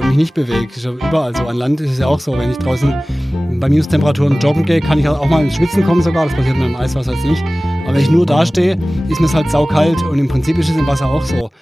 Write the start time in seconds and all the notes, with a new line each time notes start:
0.01 G1 G3 A#3 D4 G4 G5 A#5 D6
0.51 G1 G3 A#3 D4 G4 G5 A#5 D6
1.01 C2 G3 C4 E4 E5 G5 C6
1.34 C2 G3 C4 E4 E5 G5 C6
2.00 F2 F3 C4 F4 A4
2.33 C2 F3 C4 D4 F4 A4
2.59 F2
2.67 E4
2.82 C2 F3 C4 F4 A4
3.09 C2
3.32 F2 F3 C4 F4 A4
3.66 F2
3.81 F3 C4 F4, muted nylon-string guitar stroke
3.90 F#2
3.97 G2 G3 A#3 D4 A#4
4.31 A#2 G3 A#3 D4 G4 A#4
4.56 G2
4.64 muted clean electric guitar stroke
4.82 D2 G3 A#3 D4 A#4
4.99 C2 C4 E4 G4, muted nylon-string guitar stroke
5.08 C2
5.23 C2 D#4
5.32 G3 C4 E4 G4
5.48 A1
5.56 A4
5.65 A#4
5.73 G2 D4
5.81 G3 C4 E4 G4
5.90 C5
5.98 F2 F3 C4 F4 A4
6.07 G4
6.14 F4
6.22 E4
6.29 C2 F3 F4 A4
6.38 G4
6.46 A4
6.55 F2 A#4
6.64 A4
6.80 C2 F3 C4 F4 A4
7.05 C2
7.13 A#4
7.29 F2 F3 C4 F4 G4 A4
7.46 A4
7.63 F2
7.79 F3 C4 F4 A4
7.87 F#2
7.95 G2 A#3 D4 A#4, muted nylon-string guitar stroke
8.28 A#2 G3 A#3 D4 A#4
8.53 G2
8.78 E2 G3 A#3 D4
8.82 A#4
8.95 C2 G3 C4 E4, muted nylon-string guitar stroke
9.03 C2
9.12 C5
9.19 C2
9.28 G3 C4 E4 A4
9.45 A1 A#4
9.70 G2
9.79 G3 C4 E4 G4
9.94 F2 F3 C4 F4 A4 C5
10.28 C2 C4 F4 A4
10.45 A4
10.54 F2
10.78 C2 F3 C4 F4 A4 C5
11.04 C2
11.27 F2 F3 C4 F4 A4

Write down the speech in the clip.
und mich nicht bewege. Ist ja überall so. An Land ist es ja auch so. Wenn ich draußen bei Minustemperaturen joggen gehe, kann ich auch mal ins Schwitzen kommen sogar. Das passiert mit dem Eiswasser jetzt nicht. Aber wenn ich nur da stehe, ist mir es halt saukalt. Und im Prinzip ist es im Wasser auch so.